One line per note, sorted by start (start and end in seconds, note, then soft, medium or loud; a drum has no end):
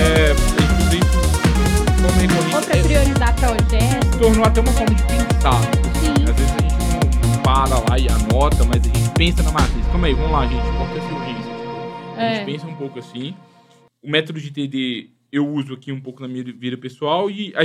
0.00 2.69 A#2 medium
0.00 2.69 D#3 medium
0.00 2.69 F#3 medium
0.00 2.69 D#4 medium
0.00 2.69 F#4 medium
0.05 closed hi-hat medium
0.05 shaker medium
0.16 0.44 C#5 loud
0.16 kick loud
0.16 closed hi-hat medium
0.16 shaker medium
0.27 closed hi-hat medium
0.27 shaker soft
0.37 0.51 D#1 medium
0.37 open hi-hat loud
0.37 ride medium
0.48 closed hi-hat medium
0.48 shaker medium
0.59 0.87 F5 loud
0.59 kick loud
0.59 snare loud
0.59 closed hi-hat medium
0.59 shaker medium
0.70 0.76 D#2 loud
0.70 closed hi-hat medium
0.70 high conga medium
0.70 shaker soft
0.80 0.93 D#2 medium
0.80 open hi-hat medium
0.80 ride medium
0.91 closed hi-hat medium
0.91 shaker medium
1.02 1.22 C5 loud
1.02 kick loud
1.02 closed hi-hat medium
1.02 shaker medium
1.12 closed hi-hat medium
1.12 shaker soft
1.23 1.36 D#2 loud
1.23 open hi-hat loud
1.23 ride medium
1.34 1.48 A#4 medium
1.34 closed hi-hat medium
1.34 shaker medium
1.45 kick loud
1.45 snare loud
1.45 closed hi-hat medium
1.45 shaker medium
1.55 1.76 G#4 loud
1.55 closed hi-hat medium
1.55 high conga medium
1.55 shaker soft
1.66 1.79 D#2 medium
1.66 kick medium
1.66 open hi-hat medium
1.66 ride medium
1.77 closed hi-hat medium
1.77 shaker medium
1.87 2.15 F#4 loud
1.87 kick loud
1.87 closed hi-hat medium
1.87 shaker medium
1.98 closed hi-hat medium
1.98 high conga medium
1.98 shaker soft
2.09 2.22 D#2 loud
2.09 kick medium
2.09 open hi-hat loud
2.09 ride medium
2.20 closed hi-hat medium
2.20 high conga medium
2.20 shaker medium
2.30 2.58 F4 loud
2.30 snare loud
2.30 closed hi-hat medium
2.30 shaker medium
2.41 closed hi-hat medium
2.41 shaker soft
2.52 open hi-hat medium
2.52 ride medium
2.62 closed hi-hat medium
2.62 shaker medium
2.73 9.55 A#2 medium
2.73 9.55 C#3 medium
2.73 9.55 F3 medium
2.73 2.79 A#3 loud
2.73 9.55 C#4 medium
2.73 9.55 F4 medium
2.73 kick loud
2.73 closed hi-hat medium
2.73 crash medium
2.73 sub drop medium
2.84 2.93 A#4 medium
2.84 closed hi-hat medium
2.94 3.08 A#1 loud
2.94 2.98 A#3 medium
2.94 open hi-hat loud
3.05 3.15 C#4 loud
3.05 closed hi-hat medium
3.16 3.22 A#4 loud
3.16 kick loud
3.16 closed hi-hat medium
3.27 3.33 F5 medium
3.27 closed hi-hat medium
3.37 3.51 A#1 medium
3.37 3.44 C#5 medium
3.37 open hi-hat medium
3.48 3.52 A#4 medium
3.48 closed hi-hat medium
3.59 3.63 A#3 loud
3.59 kick loud
3.59 closed hi-hat medium
3.70 3.79 A#4 medium
3.70 closed hi-hat medium
3.80 3.93 A#2 medium
3.80 3.84 A#3 medium
3.80 open hi-hat loud
3.91 4.01 C#4 loud
3.91 closed hi-hat medium
4.02 4.08 A#4 loud
4.02 kick loud
4.02 closed hi-hat medium
4.12 4.19 A#1 loud
4.12 4.19 F5 medium
4.12 closed hi-hat medium
4.23 4.36 A#1 medium
4.23 4.30 A#4 medium
4.23 open hi-hat medium
4.34 4.38 A#4 medium
4.34 closed hi-hat medium
4.45 4.51 A#3 medium
4.45 kick loud
4.45 closed hi-hat medium
4.55 4.65 A#4 medium
4.55 closed hi-hat medium
4.66 4.79 A#1 loud
4.66 4.70 A#3 medium
4.66 open hi-hat loud
4.77 4.86 C#4 loud
4.77 closed hi-hat medium
4.87 4.94 A#4 loud
4.87 kick loud
4.87 closed hi-hat medium
4.98 5.05 F5 medium
4.98 closed hi-hat medium
5.09 5.22 A#1 medium
5.09 5.15 C#5 medium
5.09 open hi-hat medium
5.20 5.23 A#4 medium
5.20 closed hi-hat medium
5.30 5.34 A#3 loud
5.30 kick loud
5.30 closed hi-hat medium
5.41 5.51 A#4 medium
5.41 closed hi-hat medium
5.52 5.65 A#2 medium
5.52 5.56 A#3 medium
5.52 open hi-hat loud
5.62 5.72 C#4 loud
5.62 closed hi-hat medium
5.73 5.80 A#4 loud
5.73 kick loud
5.73 closed hi-hat medium
5.84 5.90 A#1 loud
5.84 5.90 F5 medium
5.84 closed hi-hat medium
5.95 6.08 A#1 medium
5.95 6.01 A#4 medium
5.95 open hi-hat medium
6.05 6.09 A#4 medium
6.05 closed hi-hat medium
6.16 kick loud
6.16 closed hi-hat medium
6.27 closed hi-hat medium
6.37 6.51 A#1 loud
6.37 open hi-hat loud
6.48 closed hi-hat medium
6.59 kick loud
6.59 closed hi-hat medium
6.70 closed hi-hat medium
6.80 6.93 A#1 medium
6.80 open hi-hat medium
6.91 closed hi-hat medium
7.02 kick loud
7.02 closed hi-hat medium
7.12 closed hi-hat medium
7.23 7.36 A#2 medium
7.23 open hi-hat loud
7.34 closed hi-hat medium
7.45 kick loud
7.45 closed hi-hat medium
7.55 7.62 A#1 medium
7.55 closed hi-hat medium
7.66 7.79 A#1 medium
7.66 open hi-hat medium
7.77 closed hi-hat medium
7.87 kick loud
7.87 closed hi-hat medium
7.98 closed hi-hat medium
8.09 8.22 A#1 loud
8.09 open hi-hat loud
8.20 closed hi-hat medium
8.30 kick loud
8.30 closed hi-hat medium
8.41 closed hi-hat medium
8.52 8.65 A#1 medium
8.52 kick medium
8.52 open hi-hat medium
8.62 closed hi-hat medium
8.73 kick loud
8.73 closed hi-hat medium
8.84 closed hi-hat medium
8.95 9.08 A#2 medium
8.95 open hi-hat loud
9.05 closed hi-hat medium
9.16 kick loud
9.16 closed hi-hat medium
9.27 9.33 A#1 medium
9.27 closed hi-hat medium
9.37 9.51 A#1 medium
9.37 open hi-hat medium
9.48 closed hi-hat medium
9.59 10.83 A#1 medium
9.59 13.00 C#3 medium
9.59 13.00 F3 medium
9.59 13.00 A#3 medium
9.59 13.00 F4 medium
9.59 13.00 A#4 medium
9.59 kick loud
9.59 snare loud
9.59 impact medium